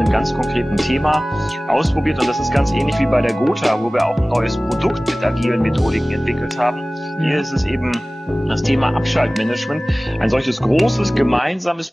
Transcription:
Already playing: C#5 G#5
0.05 E1 E3 C#4 F#4 G#4 G#5 F#6, kick, closed hi-hat
0.43 closed hi-hat
0.78 snare, closed hi-hat
1.13 G#1 B5, closed hi-hat
1.32 G#1
1.49 closed hi-hat
1.85 F#1, kick, closed hi-hat
2.20 E1 G#5, snare, closed hi-hat
2.39 E1
2.55 A1 A2 G#3 C#4 B4 C#6, kick, closed hi-hat
2.68 closed hi-hat
2.80 closed hi-hat
2.92 E5, closed hi-hat
3.29 closed hi-hat
3.47 cross-stick
3.64 F#5, snare, closed hi-hat
4.00 A1 E5, closed hi-hat
4.17 A1, kick
4.34 B1 B2 A3 E4 C#5 A5 E6, closed hi-hat
4.71 A1, closed hi-hat
4.90 cross-stick
5.06 B1, snare, closed hi-hat
5.24 B1
5.41 B2 A3 E4 B4, closed hi-hat
5.60 D#2
5.77 E1 E3 C#4 F#4 G#4 C#5 G#5 F#6, kick, crash
6.51 finger snap
7.56 F#1, kick
7.94 finger snap
8.27 G#1 E3 C#4 F#4 G#4
8.62 A1 A2 A3 B3 B4 C5 B5 A6
8.71 C4
9.36 finger snap
9.89 kick
10.07 A1
10.60 C2
10.77 B1 B2 A3 D#4 C#5 B5 D#6, finger snap
11.12 B2 A3 D#4 G#4

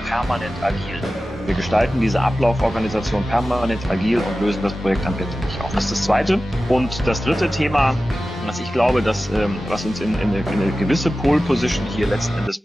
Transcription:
Already playing: D1 D2
0.23 F1 F2, kick, open hi-hat
0.70 G1 G2, kick
1.02 D1 D2, snare, open hi-hat
1.48 F1 F2, kick
1.81 C2 C3, kick, open hi-hat
2.59 D1 D2, kick, open hi-hat
3.06 C2 C3, kick
3.38 open hi-hat
3.85 F1 F2, kick
4.16 G1 G2, snare, open hi-hat
4.95 C2 C3, kick, snare, open hi-hat
5.42 D1 D2, kick
5.73 G1 G2, kick, open hi-hat
6.52 A#1 A#2, kick, open hi-hat
6.98 C2 C3, kick
7.31 G1 G2, snare, open hi-hat
7.78 A#1 A#2, kick
8.10 F2 F3, kick, snare, open hi-hat
8.89 G1 G2, kick, open hi-hat
9.35 F1 F2, kick
9.67 open hi-hat
10.14 A#1 A#2, kick
10.46 C2 C3, snare, open hi-hat
11.24 F1 F2, kick, open hi-hat
11.71 G1 G2, kick
12.02 A#1 A#2, kick, crash

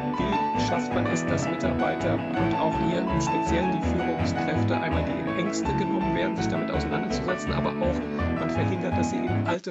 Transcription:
Already playing: A5
0.00 D3 A3 B3 D4 F#4 D5 F#5 A5
0.13 D3 D5 B5
0.17 B1 D3 A3 D4 F#4 F#5 A5
0.32 D3 A3 D5 F#5 A5
0.36 A3 D4 F#4 B5, muted upright bass stroke
0.53 A1 D3 A3 B3 D4 F#4 D5 F#5 A5
0.68 D5 F#5
0.72 D3 B3 D4 F#4 F#5 A5
0.77 A3
0.91 G#1 E2 B2 E3 G#3 D4 E4 B4 E5 G#5
1.05 E2 E4 D5
1.09 B2 E3 G#3 D4 B4 E5 G#5, muted upright bass stroke
1.27 F#1 E2 B2 C#3 E3 G#3 D4 E4 B4 E5 G#5
1.42 E2 C#3 D4 E4 E5
1.47 E3 G#3 B4 E5 G#5
1.63 E1 E2 B2 E3 G#3 D4 E4 B4 E5 G#5
1.79 E2 B2 E4 B4 E5 F#5 G#5, muted upright bass stroke
1.83 E3 G#3 D4
1.99 G#1 E2 B2 C#3 E3 G#3 D4 E4 B4 E5 G#5
2.17 E2 C#3 E3 G#3 D4 E4 B4 E5 G#5
2.34 A1 A2 E3 A3 C#5 E5 F#5 A5
2.38 C#4 E4
2.53 A2 E3 C#4 E4 C#5 E5 A5
2.58 A3
2.71 B1 A2 E3 F#3 A3 C#4 C#5 E5 A5
2.76 E4
2.91 A2 F#3 A3 C#4 E4 C#5 E5 A5, muted upright bass stroke
3.07 C#2 A2 E3 A3 C#5 E5 A5 B5
3.11 C#4 E4
3.27 A2 E3 A3 C#4 E4 C#5 E5 A5, muted upright bass stroke
3.45 D2 A2 E3 F#3 A3 C#4 E4 C#5 E5 F#5
3.62 A2 F#3 C#4 E4 C#5 E5 G#5 A5, muted upright bass stroke
3.66 A3
3.81 E2 B2 E3 G#3 D4 E4 B4 E5 G#5
3.98 E2 B2 G#3 D4 E4 B4 E5 F#5 G#5, muted upright bass stroke
4.03 E3
4.18 E2 F#2 B2 C#3 E3 G#3 D4 E4 B4 E5 G#5
4.35 E2 C#3 G#3 D4 E4 B4 E5 F#5 G#5, muted upright bass stroke
4.39 E3
4.54 E2 G#2 B2 E3 G#3 D4 E4 B4 E5 G#5
4.71 E2 B2 G#3 D4 E4 B4 E5 G#5
4.76 E3
4.91 E2 B2 C#3 E3 G#3 D4 E4 B4 E5 G#5
5.09 E2 C#3 E3 G#3 D4 E4 B4 E5 G#5
5.27 A1 A2 E3 A3 C#4 E4 C#5
5.44 A2 E3 C#4 E4 E5
5.49 A3
5.63 C#2 A2 E3 F#3 A3 C#4 E4 A5
5.81 A2 E3 C#4 E4, muted upright bass stroke
5.85 A3
5.99 B1 A2 E3 A3 C#4 E4 A5
6.18 A2 E3 A3 C#4 E4, muted upright bass stroke
6.35 A1 A2 E3 F#3 A3 C#4 E4 F#5
6.55 A2 E3 A3 C#4 E4 E5
6.73 D2 D3 A3 D4 F#4 F#5
6.90 D3 A3 D4 F#4 F#5, muted upright bass stroke
7.09 B1 D3 A3 B3 D4 F#4 E5
7.27 D3 A3 D4 F#4 D5
7.45 C#2 D3 A3 D4 F#4
7.63 D3 A3 D4 F#4, muted upright bass stroke
7.82 D2 D3 A3 B3 D4 F#4
8.00 D3 A3 D4 F#4, muted upright bass stroke
8.18 E2 B2 E3 G#3 D4 E4 D5
8.36 E2 E3 G#3 D4 E4 E5
8.54 E2 G#2 C#3 E3 G#3 D4 E4 G#5
8.73 E2 B2 E3 G#3 D4 E4
8.91 E2 F#2 B2 E3 G#3 D4 E4 G#5
9.09 E2 B2 E3 G#3 D4 E4, muted upright bass stroke
9.27 E2 G#2 C#3 E3 G#3 D4 F#5
9.31 E4
9.46 E2 B2 E3 G#3 D4 E4 E5, muted upright bass stroke

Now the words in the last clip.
Wie schafft man es, dass Mitarbeiter und auch hier im Speziellen die Führungskräfte einmal die Ängste genommen werden, sich damit auseinanderzusetzen, aber auch man verhindert, dass sie in alte